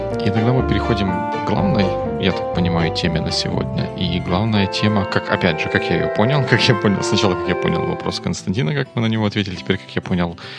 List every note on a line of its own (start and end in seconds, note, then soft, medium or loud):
0.00 0.11 G3 medium
0.11 0.50 A#2 medium
0.11 0.59 A#3 medium
0.36 0.44 D4 soft
0.36 0.44 G4 soft
0.36 0.44 D5 soft
0.59 0.98 D2 medium
0.59 0.99 D3 medium
0.59 1.07 F4 medium
0.84 0.92 D4 soft
0.84 0.92 A4 soft
0.84 0.92 D5 soft
1.08 1.47 A2 medium
1.08 1.56 D4 medium
1.32 1.41 D4 soft
1.32 1.41 A4 soft
1.32 1.40 D5 soft
1.57 1.95 G1 medium
1.57 1.96 G2 medium
1.57 2.05 C4 medium
1.81 1.89 F4 soft
1.81 1.89 A#4 soft
1.81 1.90 D5 soft
2.06 2.44 D2 medium
2.06 2.31 A#3 medium
2.30 2.56 C4 medium
2.30 2.38 F4 soft
2.30 2.38 A#4 soft
2.30 2.38 D5 soft
2.54 2.93 G1 medium
2.54 2.93 G2 medium
2.54 3.03 B3 medium
2.79 2.87 F4 soft
2.79 2.87 G4 soft
2.79 2.87 D5 soft
3.04 3.43 D2 soft
3.04 3.52 G3 medium
3.28 3.37 F4 soft
3.28 3.36 G4 soft
3.28 3.36 D5 soft
3.53 3.93 C2 soft
3.53 3.93 C3 soft
3.53 4.26 A3 soft
3.77 3.86 F4 soft
3.77 3.86 A4 soft
3.77 3.85 C5 soft
4.03 4.42 C2 soft
4.03 4.42 C3 soft
4.03 4.55 F5 soft
4.28 4.36 E4 soft
4.28 4.36 G4 soft
4.28 4.36 C5 soft
4.53 5.46 F3 soft
4.53 5.51 A4 soft
4.53 4.98 A4 soft
4.53 6.44 C5 soft
4.53 4.77 A5 medium
4.78 5.03 C6 medium
5.02 5.50 F4 soft
5.02 5.26 A#5 medium
5.27 5.50 A5 medium
5.50 6.46 E3 soft
5.50 6.45 G4 medium
5.50 6.48 A#4 soft
5.50 6.01 G5 medium
6.00 6.48 E5 medium
6.47 6.95 F3 medium
6.47 6.95 F4 medium
6.47 6.97 A4 medium
6.47 6.97 C5 medium
6.47 6.71 A5 medium
6.72 6.78 C6 medium
6.96 7.47 D3 medium
6.96 7.96 F4 medium
6.96 7.44 F4 medium
6.96 7.46 A#4 soft
6.96 7.44 A#5 medium
7.45 8.20 C3 soft
7.45 7.89 G4 soft
7.45 8.19 C5 soft
7.45 8.18 G5 medium
7.94 8.05 E4 soft
7.94 8.19 E4 soft
8.19 8.26 G4 soft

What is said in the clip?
И тогда мы переходим к главной, я так понимаю, теме на сегодня. И главная тема, как, опять же, как я ее понял, как я понял, сначала, как я понял вопрос Константина, как мы на него ответили, теперь, как я понял